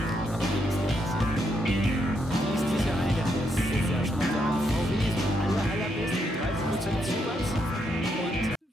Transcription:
0.00 0.23 A1 medium
0.00 0.24 A2 medium
0.25 0.41 A1 medium
0.25 0.38 A2 medium
0.25 open hi-hat medium
0.41 0.86 G1 medium
0.41 0.89 G2 loud
0.41 snare loud
0.41 open hi-hat medium
0.72 open hi-hat medium
0.89 1.18 A1 medium
0.89 1.19 A2 loud
0.89 kick loud
0.89 open hi-hat medium
1.20 1.35 D2 medium
1.20 1.36 D3 medium
1.20 kick loud
1.20 open hi-hat medium
1.35 1.65 A1 medium
1.35 1.61 A2 medium
1.35 snare medium
1.35 open hi-hat medium
1.67 1.83 G2 medium
1.67 1.83 G3 loud
1.67 kick loud
1.67 open hi-hat medium
1.83 2.13 F1 medium
1.83 2.13 F2 loud
1.83 kick loud
1.83 open hi-hat medium
2.14 2.30 F1 medium
2.14 2.28 F2 medium
2.14 open hi-hat medium
2.30 2.75 D2 medium
2.30 2.79 D3 loud
2.30 snare loud
2.30 open hi-hat medium
2.63 open hi-hat medium
2.79 3.08 F1 medium
2.79 3.09 F2 loud
2.79 kick loud
2.79 open hi-hat medium
3.10 3.25 A1 medium
3.10 3.26 A2 medium
3.10 kick loud
3.10 open hi-hat medium
3.25 3.56 F1 medium
3.25 3.51 F2 medium
3.25 snare medium
3.25 open hi-hat medium
3.56 3.72 D2 medium
3.56 3.74 D3 medium
3.56 kick loud
3.56 open hi-hat medium
3.72 4.03 F1 medium
3.72 4.04 F2 loud
3.72 kick loud
3.72 open hi-hat medium
4.04 4.21 F1 medium
4.04 4.18 F2 medium
4.04 open hi-hat medium
4.20 4.66 D2 medium
4.20 4.69 D3 loud
4.20 snare loud
4.20 open hi-hat medium
4.52 open hi-hat medium
4.69 4.98 F1 medium
4.69 5.00 F2 loud
4.69 kick loud
4.69 open hi-hat medium
5.00 5.16 A1 medium
5.00 5.16 A2 medium
5.00 kick loud
5.00 open hi-hat medium
5.17 5.62 G1 medium
5.17 5.64 G2 loud
5.17 snare medium
5.17 open hi-hat medium
5.48 snare medium
5.56 snare medium
5.63 5.77 A1 medium
5.63 6.08 A2 medium
5.63 6.09 E3 medium
5.63 kick loud
5.63 open hi-hat soft
5.79 snare soft
5.96 6.10 A1 medium
5.96 6.13 D5 medium
6.11 6.40 A2 medium
6.11 6.40 F#3 medium
6.11 6.75 E5 medium
6.11 snare medium
6.11 open hi-hat soft
6.42 6.56 A2 medium
6.42 6.57 E3 medium
6.42 kick medium
6.52 6.59 E2 medium
6.57 6.74 D2 loud
6.57 7.03 A2 medium
6.57 7.04 E3 medium
6.57 open hi-hat medium
6.76 6.96 A1 medium
6.76 6.93 G5 medium
6.91 7.11 D5 medium
6.91 kick medium
7.07 7.35 A2 medium
7.07 7.35 F#3 medium
7.07 snare medium
7.07 open hi-hat soft
7.11 7.56 E5 medium
7.38 7.46 G1 medium
7.38 7.53 A2 medium
7.38 7.54 E3 medium
7.38 kick medium
7.48 7.54 G1 medium
7.55 7.68 E2 medium
7.55 8.00 A2 medium
7.55 8.00 E3 medium
7.55 kick loud
7.55 open hi-hat soft
7.72 snare soft
7.87 8.01 E2 medium
8.02 8.31 A2 medium
8.02 8.31 F#3 medium
8.02 snare loud
8.02 open hi-hat soft
8.06 8.20 A5 medium
8.20 8.36 G5 medium
8.33 8.48 A2 medium
8.33 8.48 E3 medium
8.33 8.51 E5 medium
8.33 kick medium
8.41 8.49 A2 medium
8.49 8.55 C2 medium
8.49 8.55 A2 medium
8.49 8.55 E3 medium
8.49 8.55 D#5 medium
8.49 open hi-hat medium

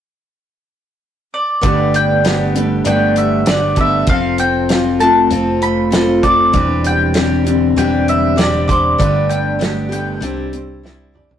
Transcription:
1.34 1.97 D5 medium
1.61 2.82 G1 medium
1.61 2.24 G2 medium
1.61 2.24 D3 medium
1.61 2.54 G3 medium
1.61 2.23 A3 medium
1.61 2.23 B3 medium
1.61 2.25 D4 medium
1.61 2.25 G4 medium
1.61 kick loud
1.61 closed hi-hat medium
1.94 2.83 D4 medium
1.94 2.86 G5 medium
1.94 closed hi-hat medium
2.24 2.55 A3 medium
2.24 2.54 B3 medium
2.24 3.78 B3 medium
2.24 2.54 D4 medium
2.24 2.54 G4 medium
2.24 snare loud
2.24 closed hi-hat medium
2.55 3.15 G3 medium
2.55 2.85 A3 soft
2.55 2.85 B3 soft
2.55 2.85 D4 soft
2.55 2.86 G4 soft
2.55 closed hi-hat medium
2.84 4.05 G1 medium
2.84 3.47 G2 medium
2.84 3.47 D3 medium
2.84 3.44 A3 medium
2.84 3.45 B3 medium
2.84 3.46 D4 medium
2.84 3.47 D4 medium
2.84 3.48 G4 medium
2.84 3.18 G5 medium
2.84 closed hi-hat medium
3.16 4.09 G3 medium
3.16 3.49 E5 medium
3.16 closed hi-hat medium
3.46 3.77 A3 medium
3.46 3.78 B3 medium
3.46 4.09 D4 medium
3.46 3.77 D4 medium
3.46 3.77 G4 medium
3.46 3.79 D5 medium
3.46 snare loud
3.46 closed hi-hat medium
3.76 4.07 A3 soft
3.76 4.09 B3 soft
3.76 4.08 D4 soft
3.76 4.09 G4 soft
3.76 4.08 A4 medium
3.76 kick medium
3.76 closed hi-hat medium
3.80 4.08 E5 medium
4.07 5.27 F1 loud
4.07 4.69 F3 medium
4.07 5.62 F3 medium
4.07 4.70 C4 medium
4.07 4.70 F4 medium
4.07 4.70 A4 medium
4.07 4.38 F5 loud
4.07 kick loud
4.07 closed hi-hat medium
4.38 5.30 C4 medium
4.38 4.97 G5 medium
4.38 closed hi-hat medium
4.69 5.01 F3 medium
4.69 5.01 C4 medium
4.69 6.23 F4 medium
4.69 5.00 F4 medium
4.69 4.98 A4 medium
4.69 snare medium
4.69 closed hi-hat medium
5.00 5.61 A3 medium
5.00 5.30 C4 soft
5.00 5.30 F4 soft
5.00 5.30 A4 medium
5.00 5.62 A5 medium
5.00 closed hi-hat medium
5.30 6.50 F1 medium
5.30 5.89 F3 medium
5.30 5.91 C4 medium
5.30 5.92 C4 medium
5.30 5.91 F4 medium
5.30 5.92 A4 medium
5.30 closed hi-hat medium
5.62 6.54 A3 medium
5.62 6.25 B5 loud
5.62 closed hi-hat medium
5.91 6.22 F3 soft
5.91 6.23 C4 medium
5.91 6.54 C4 medium
5.91 6.23 F4 medium
5.91 6.22 A4 medium
5.91 snare loud
5.91 closed hi-hat medium
6.23 6.52 C4 soft
6.23 6.53 F4 soft
6.23 6.54 A4 medium
6.23 6.54 A4 soft
6.23 6.81 D5 medium
6.23 kick medium
6.23 closed hi-hat medium
6.53 7.72 E1 loud
6.53 7.15 E3 medium
6.53 8.07 E3 medium
6.53 7.14 G3 medium
6.53 7.14 C4 medium
6.53 7.15 D4 medium
6.53 7.16 G4 medium
6.53 kick medium
6.53 closed hi-hat medium
6.84 7.78 G3 medium
6.84 7.76 G5 medium
6.84 closed hi-hat medium
7.14 7.45 G3 medium
7.14 7.45 C4 medium
7.14 7.45 D4 medium
7.14 7.43 G4 medium
7.14 9.62 G4 medium
7.14 snare medium
7.14 closed hi-hat medium
7.44 8.08 D3 medium
7.44 7.76 C4 soft
7.44 7.77 D4 soft
7.44 7.76 G4 soft
7.44 closed hi-hat medium
7.76 8.95 E1 medium
7.76 8.38 E3 medium
7.76 8.36 G3 medium
7.76 8.39 G3 medium
7.76 8.36 C4 medium
7.76 8.37 D4 medium
7.76 8.39 G4 medium
7.76 8.06 G5 medium
7.76 closed hi-hat medium
8.08 9.00 D3 medium
8.08 8.40 E5 medium
8.08 closed hi-hat medium
8.36 8.99 G3 medium
8.36 9.01 G3 medium
8.36 8.99 C4 medium
8.36 9.00 D4 medium
8.36 9.00 G4 medium
8.36 8.66 D5 medium
8.36 snare loud
8.36 closed hi-hat medium
8.68 9.00 C5 medium
8.68 9.26 D5 medium
8.68 kick medium
8.68 closed hi-hat medium
8.98 10.18 G1 medium
8.98 9.60 G2 medium
8.98 9.60 D3 medium
8.98 10.23 G3 medium
8.98 9.58 A3 medium
8.98 9.58 B3 medium
8.98 9.59 D4 medium
8.98 9.60 G4 medium
8.98 kick medium
8.98 closed hi-hat medium
9.29 10.23 D4 medium
9.29 9.87 G5 medium
9.29 closed hi-hat medium
9.59 9.91 A3 medium
9.59 9.90 B3 medium
9.59 9.88 D4 medium
9.59 9.88 G4 medium
9.59 10.23 G4 medium
9.59 snare loud
9.59 closed hi-hat medium
9.89 10.20 A3 soft
9.89 10.21 B3 soft
9.89 10.21 D4 soft
9.89 10.21 G4 soft
9.89 10.80 G5 medium
9.89 closed hi-hat medium
9.93 10.23 A3 medium
10.20 11.39 C2 medium
10.20 10.83 C3 medium
10.20 10.82 G3 medium
10.20 10.53 C4 medium
10.20 10.83 D4 medium
10.20 10.84 E4 medium
10.20 10.84 G4 medium
10.20 closed hi-hat medium
10.53 11.39 C4 medium
10.53 closed hi-hat medium
10.83 11.14 G3 medium
10.83 11.15 D4 medium
10.83 11.39 E4 medium
10.83 11.14 E4 medium
10.83 11.12 G4 medium
10.83 snare medium
11.14 11.39 D4 soft
11.14 11.39 E4 soft
11.14 11.39 G4 medium
11.14 11.39 D5 medium
11.14 mid tom medium
11.31 floor tom medium

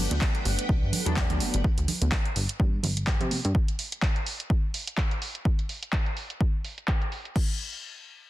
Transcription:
0.00 1.03 F#3 medium
0.00 1.04 A3 medium
0.00 1.04 B3 medium
0.00 1.04 D4 medium
0.00 1.63 B4 medium
0.00 1.63 F#5 medium
0.00 1.63 G5 medium
0.11 0.20 D2 loud
0.11 closed hi-hat medium
0.11 tambourine soft
0.11 high conga medium
0.21 kick loud
0.21 clap loud
0.34 closed hi-hat soft
0.34 tambourine soft
0.45 0.56 G1 loud
0.45 open hi-hat loud
0.45 tambourine medium
0.59 closed hi-hat medium
0.69 0.84 B1 medium
0.69 kick loud
0.69 tambourine medium
0.69 high conga medium
0.82 0.91 G2 loud
0.82 tambourine soft
0.92 open hi-hat loud
0.92 tambourine medium
0.92 low conga medium
1.06 1.25 E2 loud
1.06 1.62 F#3 medium
1.06 1.62 A3 medium
1.06 1.62 B3 medium
1.06 1.62 D4 loud
1.06 closed hi-hat medium
1.06 tambourine soft
1.16 kick loud
1.16 clap loud
1.30 1.39 D2 medium
1.30 closed hi-hat medium
1.30 tambourine soft
1.30 low conga loud
1.40 1.51 G1 soft
1.40 open hi-hat loud
1.40 tambourine medium
1.40 high conga medium
1.54 1.63 G1 loud
1.54 closed hi-hat medium
1.54 tambourine soft
1.64 kick loud
1.64 tambourine soft
1.78 1.86 D2 medium
1.78 closed hi-hat medium
1.88 open hi-hat loud
1.88 tambourine medium
1.88 low conga medium
2.01 2.10 D2 loud
2.01 closed hi-hat medium
2.01 tambourine soft
2.01 high conga medium
2.12 kick loud
2.12 clap loud
2.25 closed hi-hat soft
2.25 tambourine soft
2.36 2.47 G1 loud
2.36 open hi-hat loud
2.36 tambourine medium
2.49 closed hi-hat medium
2.49 tambourine soft
2.59 2.80 G2 medium
2.59 kick loud
2.59 tambourine soft
2.59 high conga medium
2.73 tambourine soft
2.83 3.17 G1 medium
2.83 open hi-hat loud
2.83 tambourine medium
2.83 low conga medium
2.96 closed hi-hat medium
2.96 tambourine soft
3.07 kick loud
3.07 clap loud
3.20 3.40 C3 medium
3.20 closed hi-hat medium
3.20 tambourine soft
3.20 low conga medium
3.31 open hi-hat loud
3.31 tambourine medium
3.31 high conga medium
3.45 3.53 G2 loud
3.45 closed hi-hat medium
3.45 tambourine soft
3.55 kick loud
3.68 closed hi-hat medium
3.79 open hi-hat loud
3.92 closed hi-hat medium
4.02 kick loud
4.02 clap loud
4.16 closed hi-hat soft
4.26 open hi-hat loud
4.40 closed hi-hat medium
4.50 kick loud
4.74 open hi-hat loud
4.87 closed hi-hat medium
4.98 kick loud
4.98 clap loud
5.11 closed hi-hat soft
5.22 open hi-hat loud
5.35 closed hi-hat medium
5.45 kick loud
5.59 closed hi-hat soft
5.69 open hi-hat loud
5.83 closed hi-hat medium
5.93 kick loud
5.93 clap loud
6.06 closed hi-hat soft
6.17 open hi-hat loud
6.30 closed hi-hat medium
6.41 kick loud
6.65 open hi-hat loud
6.78 closed hi-hat medium
6.88 kick loud
6.88 clap loud
7.02 closed hi-hat soft
7.12 open hi-hat loud
7.25 closed hi-hat medium
7.36 kick loud
7.36 crash medium

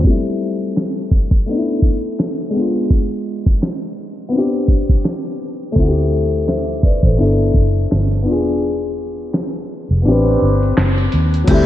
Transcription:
0.01 0.10 F#3 soft
0.01 1.44 A3 medium
0.05 1.46 G3 medium
0.05 1.46 C4 medium
0.05 kick medium
0.10 1.47 E4 medium
0.24 closed hi-hat soft
0.40 closed hi-hat medium
0.63 closed hi-hat soft
0.74 snare loud
0.74 clap medium
0.74 closed hi-hat medium
0.96 closed hi-hat soft
1.11 kick medium
1.11 closed hi-hat soft
1.31 kick medium
1.46 2.54 A3 medium
1.46 2.52 B3 medium
1.46 2.55 D4 medium
1.46 closed hi-hat medium
1.51 1.57 D#4 medium
1.58 2.60 E4 medium
1.71 closed hi-hat soft
1.82 kick medium
1.82 closed hi-hat medium
2.04 closed hi-hat soft
2.19 snare loud
2.19 clap medium
2.19 closed hi-hat medium
2.40 closed hi-hat soft
2.50 4.28 G#3 medium
2.50 4.27 B3 medium
2.50 closed hi-hat medium
2.57 4.31 D4 soft
2.57 4.32 F4 medium
2.76 closed hi-hat soft
2.90 kick loud
2.90 closed hi-hat medium
3.11 closed hi-hat soft
3.26 closed hi-hat medium
3.46 kick medium
3.46 closed hi-hat soft
3.59 snare loud
3.59 clap medium
3.59 closed hi-hat medium
3.81 closed hi-hat soft
4.00 closed hi-hat soft
4.18 closed hi-hat soft
4.29 5.71 B3 medium
4.29 5.73 C4 medium
4.34 5.74 D4 medium
4.34 closed hi-hat medium
4.38 5.76 G4 medium
4.56 closed hi-hat soft
4.67 kick medium
4.67 closed hi-hat medium
4.89 kick medium
5.05 snare loud
5.05 clap medium
5.26 closed hi-hat soft
5.40 closed hi-hat medium
5.62 closed hi-hat soft
5.72 7.14 A3 medium
5.72 7.16 C4 medium
5.72 kick loud
5.72 closed hi-hat medium
5.77 7.00 D2 medium
5.77 7.18 E4 medium
5.82 5.86 F#4 medium
5.88 7.22 G4 medium
5.96 closed hi-hat soft
6.11 closed hi-hat medium
6.34 closed hi-hat soft
6.45 6.82 C5 medium
6.45 6.81 E5 medium
6.45 snare loud
6.45 clap medium
6.45 closed hi-hat medium
6.67 closed hi-hat soft
6.83 7.04 B4 medium
6.83 7.03 D5 medium
6.83 kick medium
6.83 closed hi-hat soft
7.03 7.16 A1 medium
7.03 7.20 A4 medium
7.03 7.38 C5 medium
7.03 kick medium
7.03 closed hi-hat soft
7.17 7.50 G1 medium
7.17 8.21 B3 medium
7.17 8.24 D4 medium
7.17 8.27 E4 medium
7.17 closed hi-hat medium
7.22 8.28 A4 medium
7.42 closed hi-hat soft
7.54 7.85 F#1 medium
7.54 kick medium
7.54 closed hi-hat medium
7.77 closed hi-hat soft
7.91 8.28 G1 medium
7.91 snare loud
7.91 clap medium
7.91 closed hi-hat medium
8.12 closed hi-hat soft
8.22 9.99 B3 medium
8.22 10.01 D4 medium
8.22 closed hi-hat medium
8.28 9.64 E1 medium
8.28 10.02 F4 medium
8.28 10.04 G#4 medium
8.48 closed hi-hat soft
8.62 closed hi-hat medium
8.82 closed hi-hat soft
8.98 closed hi-hat medium
9.20 closed hi-hat soft
9.31 snare loud
9.31 clap medium
9.31 closed hi-hat medium
9.53 closed hi-hat soft
9.72 closed hi-hat soft
9.90 10.03 F1 medium
9.90 closed hi-hat soft
10.02 10.11 B3 medium
10.02 11.45 D4 medium
10.06 10.36 A1 medium
10.06 11.47 C4 medium
10.06 11.46 G4 medium
10.06 closed hi-hat medium
10.11 11.48 B4 medium
10.29 closed hi-hat soft
10.40 10.71 G1 medium
10.40 closed hi-hat medium
10.63 closed hi-hat soft
10.77 11.07 F#1 medium
10.77 snare loud
10.77 clap medium
10.77 closed hi-hat medium
10.98 closed hi-hat soft
11.12 11.43 D#2 medium
11.12 closed hi-hat medium
11.34 closed hi-hat soft
11.44 11.53 F#3 medium
11.44 11.66 A3 medium
11.44 kick loud
11.44 closed hi-hat medium
11.44 crash medium
11.48 11.66 D2 medium
11.48 11.66 G3 medium
11.48 11.66 C4 medium
11.48 11.66 G4 medium
11.54 11.66 E4 medium

